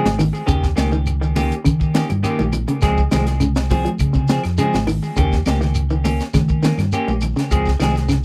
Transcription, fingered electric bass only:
0.06 0.30 G#1 medium
0.49 0.73 D#2 loud
0.78 1.51 C#2 loud
1.66 2.03 D#3 medium
2.11 2.22 G2 medium
2.40 2.64 A#1 medium
2.83 3.07 C#2 loud
3.13 3.86 C2 loud
4.01 4.37 C#3 medium
4.45 4.57 F2 medium
4.74 4.98 G#1 medium
5.17 5.42 D#2 loud
5.47 6.20 C#2 medium
6.35 6.72 D#3 medium
6.78 6.90 G2 medium
7.08 7.32 A#1 medium
7.53 7.77 C#2 loud
7.80 8.24 C2 loud

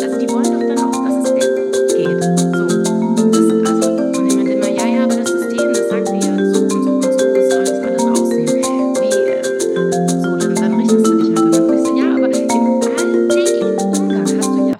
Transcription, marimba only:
0.13 0.60 A#4 medium
0.29 0.61 A#3 medium
0.61 0.93 A#4 medium
0.77 1.09 A#5 medium
0.93 1.25 C4 medium
1.09 1.57 D5 medium
1.26 1.56 C5 medium
1.41 1.72 G4 medium
1.57 2.05 C5 medium
1.74 1.90 G4 medium
1.90 2.38 A4 medium
2.06 2.54 G4 medium
2.22 2.54 F3 medium
2.54 2.86 F4 medium
2.70 3.02 G4 medium
2.86 3.18 A3 medium
3.02 3.50 A#3 medium
3.18 3.48 A4 medium
3.33 3.64 E4 medium
3.50 3.98 A4 medium
3.66 3.82 E4 medium
3.82 4.30 E5 medium
3.98 4.46 D5 medium
4.14 4.46 C4 medium
4.46 4.78 C5 medium
4.62 4.94 D5 medium
4.78 5.10 A#3 medium
4.94 5.42 C5 medium
5.10 5.41 A#4 medium
5.26 5.57 F4 medium
5.42 5.73 A#4 medium
5.58 5.74 F4 medium
5.74 6.23 A#4 medium
5.90 6.39 A4 medium
6.07 6.39 G3 medium
6.38 6.71 G4 medium
6.54 6.87 A4 medium
6.71 7.03 C4 medium
6.87 7.35 D5 medium
7.03 7.34 C5 medium
7.19 7.50 G4 medium
7.35 7.82 C5 medium
7.51 7.67 G4 medium
7.67 8.15 D5 medium
7.83 8.31 C5 medium
7.99 8.31 A#3 medium
8.31 8.63 A#4 medium
8.47 8.79 C5 medium
8.63 8.95 C4 medium
8.79 9.28 D5 medium
8.95 9.27 C5 medium
9.12 9.43 G4 medium
9.28 9.76 C5 medium
9.44 9.60 G4 medium
9.60 10.08 A4 medium
9.76 10.24 G4 medium
9.92 10.24 F3 medium
10.24 10.56 F4 medium
10.40 10.72 G4 medium
10.57 10.89 A3 medium
10.73 11.21 A#3 medium
10.89 11.20 A4 medium
11.05 11.35 E4 medium
11.21 11.69 A4 medium
11.37 11.53 E4 medium
11.53 12.01 E5 medium
11.69 12.17 D5 medium
11.85 12.17 C4 medium
12.17 12.49 C5 medium
12.33 12.65 D5 medium
12.50 12.82 A#3 medium
12.66 13.14 C5 medium
12.81 13.13 A#4 medium
12.98 13.29 F4 medium
13.14 13.45 A#4 medium
13.30 13.46 F4 medium
13.46 13.94 A#4 medium
13.62 14.10 A4 medium
13.78 14.10 G3 medium
14.10 14.42 G4 medium
14.26 14.58 A4 medium
14.43 14.73 C4 medium
14.58 14.73 D5 medium

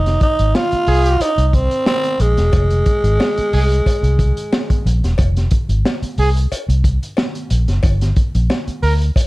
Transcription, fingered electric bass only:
0.00 0.16 F1 loud
0.39 0.52 G#1 medium
0.73 muted fingered electric bass stroke medium
0.87 1.15 C2 medium
1.38 1.66 C2 loud
2.20 2.35 A#1 medium
2.38 2.51 E1 medium
2.53 2.81 F1 loud
3.04 3.17 G#1 medium
3.38 muted fingered electric bass stroke soft
3.53 3.81 C2 medium
3.86 muted fingered electric bass stroke soft
4.03 4.31 C2 loud
4.86 5.00 A#1 medium
5.03 5.16 E1 medium
5.18 5.46 F1 loud
5.69 5.82 G#1 medium
6.02 muted fingered electric bass stroke soft
6.18 6.46 C2 medium
6.52 muted fingered electric bass stroke soft
6.68 6.96 C2 loud
7.51 7.65 A#1 medium
7.68 7.81 F#1 medium
7.84 8.11 G1 loud
8.35 8.47 A#1 medium
8.68 muted fingered electric bass stroke soft
8.83 9.10 D2 medium
9.16 muted fingered electric bass stroke soft

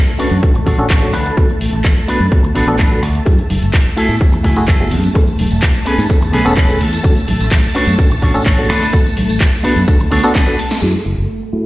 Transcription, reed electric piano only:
0.19 0.27 C#4 medium
0.19 0.27 D4 medium
0.19 0.28 F#4 medium
0.19 0.28 B4 medium
0.42 0.51 C#4 medium
0.42 0.51 D4 medium
0.42 0.51 F#4 medium
0.42 0.51 A4 medium
0.66 0.75 C#4 medium
0.66 0.76 D4 medium
0.66 0.76 F#4 medium
0.66 0.76 A4 loud
0.78 0.86 C#4 loud
0.78 0.86 D4 medium
0.78 0.87 F#4 medium
0.78 0.87 A4 loud
1.02 1.10 C#4 medium
1.02 1.10 D4 medium
1.02 1.10 F#4 medium
1.02 1.10 A4 medium
1.37 1.45 B3 medium
1.37 1.46 D4 medium
1.37 1.46 F#4 medium
1.37 1.46 A4 medium
2.08 2.16 B3 medium
2.08 2.16 D4 medium
2.08 2.17 F#4 medium
2.08 2.17 B4 medium
2.32 2.40 B3 medium
2.32 2.40 D4 medium
2.32 2.40 F#4 medium
2.32 2.40 A4 medium
2.55 2.65 B3 medium
2.55 2.65 D4 medium
2.55 2.65 F#4 medium
2.55 2.65 A4 loud
2.67 2.75 B3 loud
2.67 2.75 D4 medium
2.67 2.76 F#4 medium
2.67 2.76 A4 loud
2.91 2.99 B3 medium
2.91 2.99 D4 medium
2.91 2.99 F#4 medium
2.91 2.99 A4 medium
3.26 3.34 A3 medium
3.26 3.34 E4 medium
3.26 3.35 F#4 medium
3.26 3.35 G#4 medium
3.97 4.05 A3 medium
3.97 4.05 E4 medium
3.97 4.06 F#4 medium
3.97 4.06 A4 medium
4.20 4.29 A3 medium
4.20 4.29 E4 medium
4.20 4.29 F#4 medium
4.20 4.29 G#4 medium
4.44 4.54 A3 medium
4.44 4.54 E4 medium
4.44 4.54 F#4 medium
4.44 4.54 G#4 loud
4.56 4.64 A3 loud
4.56 4.64 E4 medium
4.56 4.65 F#4 medium
4.56 4.65 G#4 loud
4.80 4.88 A3 medium
4.80 4.88 E4 medium
4.80 4.88 F#4 medium
4.80 4.88 G#4 medium
5.15 5.23 B3 medium
5.15 5.24 C#4 medium
5.15 5.24 G#4 medium
5.15 5.24 A4 medium
5.86 5.94 B3 medium
5.86 5.94 C#4 medium
5.86 5.95 G#4 medium
5.86 5.95 A4 medium
6.09 6.18 B3 medium
6.09 6.18 C#4 medium
6.09 6.18 G#4 medium
6.09 6.18 A4 medium
6.33 6.42 B3 medium
6.33 6.43 C#4 medium
6.33 6.43 G#4 medium
6.33 6.43 A4 loud
6.45 6.53 B3 loud
6.45 6.53 C#4 medium
6.45 6.53 G#4 medium
6.45 6.53 A4 loud
6.69 6.77 B3 medium
6.69 6.77 C#4 medium
6.69 6.77 G#4 medium
6.69 6.77 A4 medium
7.04 7.12 C#4 medium
7.04 7.12 D4 medium
7.04 7.13 F#4 medium
7.04 7.13 A4 medium
7.75 7.83 C#4 medium
7.75 7.83 D4 medium
7.75 7.83 F#4 medium
7.75 7.84 B4 medium
7.98 8.07 C#4 medium
7.98 8.07 D4 medium
7.98 8.07 F#4 medium
7.98 8.07 A4 medium
8.22 8.31 C#4 medium
8.22 8.31 D4 medium
8.22 8.32 F#4 medium
8.22 8.32 A4 loud
8.34 8.42 C#4 loud
8.34 8.42 D4 medium
8.34 8.42 F#4 medium
8.34 8.43 A4 loud
8.58 8.66 C#4 medium
8.58 8.66 D4 medium
8.58 8.66 F#4 medium
8.58 8.66 A4 loud
8.93 9.01 B3 medium
8.93 9.02 D4 medium
8.93 9.02 F#4 medium
8.93 9.02 A4 medium
9.64 9.72 B3 medium
9.64 9.73 D4 medium
9.64 9.73 F#4 medium
9.64 9.73 B4 medium
9.88 9.96 B3 medium
9.88 9.96 D4 medium
9.88 9.96 F#4 medium
9.88 9.97 A4 medium
10.11 10.20 B3 medium
10.11 10.21 D4 medium
10.11 10.21 F#4 medium
10.11 10.21 A4 loud
10.24 10.31 B3 medium
10.24 10.31 D4 medium
10.24 10.32 F#4 medium
10.24 10.32 A4 loud
10.47 10.55 B3 medium
10.47 10.55 D4 medium
10.47 10.55 F#4 medium
10.47 10.55 A4 medium
10.82 10.90 A3 medium
10.82 10.90 E4 medium
10.82 10.91 F#4 medium
10.82 10.91 G#4 medium
11.53 11.61 A3 medium
11.53 11.61 E4 medium
11.53 11.62 F#4 medium
11.53 11.62 A4 medium

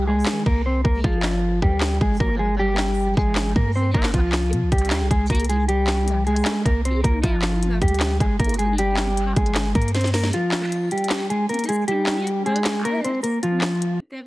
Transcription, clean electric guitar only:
0.07 0.44 G#3 medium
0.07 0.44 G#4 medium
0.46 0.61 A#3 medium
0.46 0.61 A#4 medium
0.66 0.81 C4 medium
0.66 0.80 C5 medium
0.84 1.00 A#3 medium
0.84 0.99 A#4 medium
1.04 1.59 F3 medium
1.04 1.59 F4 medium
1.63 1.99 G3 medium
1.63 1.99 G4 medium
2.01 2.16 G#3 medium
2.01 2.16 G#4 medium
2.20 2.35 A#3 medium
2.20 2.35 A#4 medium
2.39 2.55 G#3 medium
2.39 2.54 G#4 medium
2.59 3.14 G3 medium
2.59 3.14 G4 loud
3.18 3.54 G#3 medium
3.18 3.54 G#4 medium
3.56 3.71 A#3 medium
3.56 3.71 A#4 medium
3.76 3.91 C4 medium
3.76 3.90 C5 medium
3.94 4.09 A#3 medium
3.94 4.09 A#4 medium
4.14 4.69 F3 medium
4.14 4.69 F4 loud
4.72 5.09 G3 medium
4.72 5.09 G4 medium
5.11 5.26 G#3 medium
5.11 5.25 G#4 medium
5.30 5.45 A#3 medium
5.30 5.45 A#4 medium
5.49 5.64 G#3 medium
5.49 5.64 G#4 medium
5.68 6.24 G3 medium
5.68 6.23 G4 loud
6.27 6.63 G#3 medium
6.27 6.63 G#4 medium
6.65 6.81 A#3 medium
6.65 6.80 A#4 medium
6.85 7.00 C4 medium
6.85 7.00 C5 medium
7.04 7.19 A#3 medium
7.04 7.19 A#4 medium
7.24 7.79 F3 medium
7.24 7.78 F4 loud
7.82 8.19 G3 medium
7.82 8.18 G4 medium
8.21 8.36 G#3 medium
8.21 8.35 G#4 medium
8.39 8.55 A#3 medium
8.39 8.54 A#4 medium
8.59 8.74 G#3 medium
8.59 8.73 G#4 medium
8.79 9.34 G3 medium
8.79 9.33 G4 loud
9.37 9.73 G#3 medium
9.37 9.73 G#4 medium
9.75 9.90 A#3 medium
9.75 9.90 A#4 medium
9.95 10.10 C4 medium
9.95 10.09 C5 medium
10.14 10.29 A#3 medium
10.14 10.28 A#4 medium
10.34 10.89 F3 medium
10.34 10.88 F4 loud
10.92 11.28 G3 medium
10.92 11.28 G4 medium
11.30 11.45 G#3 medium
11.30 11.45 G#4 medium
11.49 11.65 A#3 medium
11.49 11.64 A#4 medium
11.69 11.84 G#3 medium
11.69 11.83 G#4 medium
11.88 12.43 G3 medium
11.88 12.42 G4 loud
12.46 12.83 G#3 medium
12.46 12.82 G#4 medium
12.85 13.00 A#3 medium
12.85 12.99 A#4 medium
13.04 13.20 C4 medium
13.04 13.19 C5 medium
13.23 13.38 A#3 medium
13.23 13.38 A#4 medium
13.43 13.98 F3 medium
13.43 13.97 F4 medium

